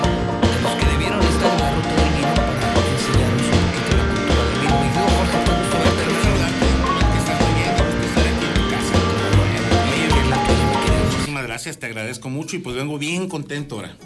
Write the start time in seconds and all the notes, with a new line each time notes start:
Already playing: F4
0.03 A#1 A#2 F3 A#3 D4 F4 D5 F5 A#5, kick, open hi-hat
0.28 A#3 D4 F4 D5 F5 A#5, muted upright bass stroke
0.42 F2 A#2 F3 A#3 D4 F4 D5 F5 A#5, snare, open hi-hat
0.65 A#2 F3 F4 D5 F5 A#5, muted upright bass stroke
0.70 A#3 D4
0.81 D2 A#2 F3 G3 A#3 D4 D5 F5 A#5, kick, open hi-hat
0.85 F4
1.04 D4 F4 D5 F5 A#5, muted upright bass stroke
1.09 A#3
1.18 D2 A#2 F3 G3 A#3 D4 F4 D5 F5 A#5, snare
1.44 A#2 G3 A#3 D4 F4 D5 F5 A#5, muted upright bass stroke, snare
1.56 A#1 A#2 F3 A#3 D4 F5 G5, kick, ride
1.60 F3 F4 G#5
1.82 F3 A#3 D4 F4 F5 G#5, muted upright bass stroke, ride
1.98 D2 A#2 F3 A#3 D4 F4 F5 G#5, snare, ride
2.21 A#2 F3 A#3 D4 F4 D5 F5, muted upright bass stroke, ride
2.36 G1 A#2 F3 G3 A#3 D4 F4 D5 F5, kick, ride
2.60 D2 A#3 D4 F4 D5 F5, ride
2.75 F2 A#2 F3 G3 A#3 D4 F4 A#4 D5, snare, ride
2.98 A#2 G3 A#3 D4 F4, muted upright bass stroke, ride
3.13 G2 A#2 F3 A#3 D4 F4, kick, ride
3.38 A#3 D4 F4, muted upright bass stroke, ride
3.52 F2 A#2 F3 A#3 D4 F4, snare, ride
3.77 A#2 F3 A#3 D4 F4, muted upright bass stroke, ride
3.90 D2 A#2 F3 G3 A#3 D4 F4, kick, ride
4.15 F3 A#3 D4 F4, muted upright bass stroke, ride
4.30 D2 A#2 F3 G3 A#3 D4 F4, snare, ride
4.55 A#2 G3 A#3 D4 F4, muted upright bass stroke, ride
4.66 A#1 A#2 F3 G5, kick, ride
4.70 F3 A#3 D4 F4 F5 G#5
4.94 A#3 D4 F4 F5 G#5, muted upright bass stroke, ride
5.07 D2 A#2 F3 A#3 D4 F4 F5 G#5, snare, ride
5.31 A#2 F3 A#3 D4 F4 D5 F5, muted upright bass stroke, ride
5.46 G1 A#2 F3 G3 A#3 D4 F4 D5 F5, kick, ride
5.70 D2 A#3 D4 F4 D5 F5, ride
5.84 F2 A#2 F3 G3 A#3 D4 F4 D5, snare, ride
6.08 A#2 G3 A#3 D4 F4, muted upright bass stroke, ride
6.22 F1 F2 C3 D#3 G3 A3 D#4 F4, kick, ride
6.47 D#3 A3 D#4 F4, muted upright bass stroke, ride
6.62 C2 F2 C3 D#3 A3 D#4 F4, snare, ride
6.84 F2 C3 D#3 A3 D#4 F4 C6, muted upright bass stroke, ride
6.88 C#6
7.00 A1 F2 D3 D#3 G3 A3 D#4 F4 G#5, kick, ride
7.25 D#3 A3 D#4 F4 F5, muted upright bass stroke, ride
7.40 A1 F2 C3 D3 D#3 A3 D#4 F4 G#5, snare, ride
7.64 F2 D3 D#3 A3 D#4 F4 F5, muted upright bass stroke, ride
7.78 A#1 A#2 F3 A#3 D4 F4 D5, kick, ride
8.03 A#3 D4 F4, muted upright bass stroke, ride
8.17 D2 A#2 F3 A#3 D4 F4, snare, ride
8.40 A#2 F3 A#3 D4 F4, muted upright bass stroke, ride
8.55 G1 A#2 F3 G3 A#3 D4 F4, kick, ride
8.80 D2 A#3 D4 F4, ride
8.94 F2 A#2 F3 G3 A#3 D4 F4, snare, ride
9.18 A#2 G3 A#3 D4 F4, muted upright bass stroke, ride
9.32 G2 A#2 F3 A#3 D4 F4, kick, ride
9.56 A#3 D4 F4, muted upright bass stroke, ride
9.70 F2 A#2 F3 A#3 D4 F4 F5, snare, ride
9.95 A#2 F3 A#3 D4 F4, muted upright bass stroke, ride
10.10 D2 A#2 F3 G3 A#3 D4 F4 A#5, kick, ride
10.32 D4 F4 G5, muted upright bass stroke, ride
10.36 A#3 G#5
10.49 D#2 A#2 F3 G3 A#3 D4 F4, snare, ride
10.73 A#2 G3 A#3 D4 F4 A#5, muted upright bass stroke, ride
10.86 F1 F2 C3 D#3 G3 A3 D#4 F4 D#5, kick, ride
11.11 D#3 A3 D#4 F4, muted upright bass stroke, ride